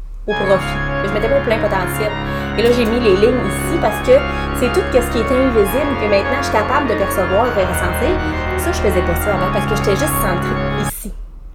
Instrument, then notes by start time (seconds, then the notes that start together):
pipe organ
0.29 C#1 C#2 G#5
0.44 C#5
0.60 F5
0.74 G#5
0.88 C#4 C#5
1.03 G#2 F5
1.19 C#5
1.33 F4
1.49 D#4
1.63 C#5
1.78 F4
1.93 F5
2.08 C#1 C#2 A#5
2.24 C#5
2.39 F#5
2.54 A#5
2.69 C#4 C#5
2.83 C#3 F#5
2.99 C#5
3.14 F#4
3.28 F4
3.44 C#5
3.58 F#4
3.72 F#5
3.86 C#1 C#2 G#5
4.02 C#5
4.17 F5
4.32 G#5
4.47 C#4 C#5
4.63 G#2 F5
4.78 C#5
4.93 F4
5.07 D#4
5.20 C#5
5.35 F4
5.50 F5
5.64 F1 F2 G#5
5.79 C#5
5.93 F5
6.08 G#5
6.23 C#4 C#5
6.36 F3 F5
6.52 C#5
6.67 F4
6.84 D#4
6.99 C#5
7.13 F4
7.28 F5
7.42 D#1 D#2 F#5
7.57 C5
7.72 F#5
7.88 C5
8.02 D#4 F#4
8.17 D#3 F#5
8.31 C5
8.46 F#4
8.61 F4
8.75 C5
8.90 F#4
9.04 F#5
9.19 C#1 C#2 F5
9.35 C#5
9.51 G#5
9.66 F5
9.80 C#5
9.96 G#2 G#5
10.11 C#5
10.25 G#4
10.40 F#4
10.55 C#5
10.69 G#4
10.84 G#5